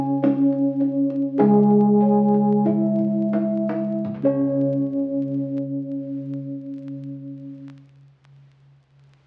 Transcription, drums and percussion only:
0.24 kendang slap soft
0.24 kendang high medium
0.53 kendang slap soft
0.81 kendang slap soft
1.10 kendang slap soft
1.40 kendang high medium
1.70 kendang slap soft
2.34 kendang slap soft
2.66 kendang slap soft
2.66 kendang low medium
2.99 kendang low soft
3.33 kendang high medium
3.69 kendang high medium
4.05 kendang low medium

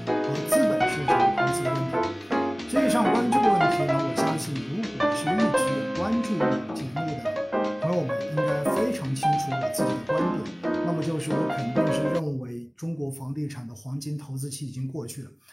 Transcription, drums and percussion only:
0.07 ride medium
0.24 ride soft
0.35 hi-hat pedal medium
0.35 ride medium
0.53 ride soft
0.63 ride medium
0.80 kick medium
0.80 crash medium
0.91 hi-hat pedal soft
1.09 ride soft
1.20 ride medium
1.47 hi-hat pedal medium
1.47 ride medium
1.65 ride soft
1.75 ride medium
2.03 hi-hat pedal soft
2.03 ride medium
2.21 ride soft
2.32 ride medium
2.59 hi-hat pedal medium
2.59 ride medium
2.76 kick medium
2.76 crash medium
3.15 hi-hat pedal medium
3.15 ride medium
3.32 ride soft
3.43 ride soft
3.53 snare soft
3.63 snare soft
3.71 hi-hat pedal medium
3.71 ride medium
3.89 ride soft
3.99 ride medium
4.27 hi-hat pedal medium
4.27 ride medium
4.44 ride soft
4.56 ride medium
4.83 hi-hat pedal soft
4.83 ride medium
5.12 ride medium
5.40 hi-hat pedal medium
5.40 ride medium
5.57 ride soft
5.67 ride medium
5.95 hi-hat pedal medium
5.95 ride medium
6.12 ride soft
6.24 ride medium
6.51 hi-hat pedal medium
6.69 floor tom medium
6.79 kick medium
6.79 ride soft
6.97 ride soft
7.08 hi-hat pedal medium
7.08 ride soft
7.25 ride soft
7.36 ride soft
7.64 hi-hat pedal soft
7.64 ride soft
7.82 ride soft
7.92 ride soft
8.20 hi-hat pedal soft
8.20 ride soft
8.37 ride soft
8.48 ride soft
8.76 hi-hat pedal soft
8.76 ride medium
8.94 ride soft
9.04 ride soft
9.33 hi-hat pedal soft
9.33 ride soft
9.50 ride soft
9.61 ride soft
9.89 hi-hat pedal soft
9.89 ride soft
10.06 ride soft
10.17 ride soft
10.45 hi-hat pedal soft
10.45 ride soft
10.63 ride soft
10.74 ride soft
11.02 hi-hat pedal soft
11.02 ride soft
11.20 ride soft
11.30 ride soft
11.58 hi-hat pedal soft
11.58 ride medium
11.76 ride soft
11.87 ride soft
12.15 hi-hat pedal soft
12.15 ride soft

